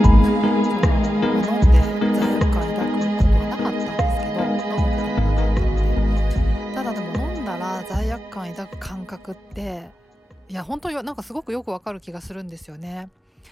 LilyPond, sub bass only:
\new Staff \with { instrumentName = "Sub bass" } { \clef bass \time 4/4 \key gis \dorian \tempo 4 = 76 gis,,8 r4. b,,8 r4. | gis,,8 r2 gis,,4 gis,,8 | gis,,8 r4. b,,8 r4. | gis,,8 r2 dis,8 gis,,4 | }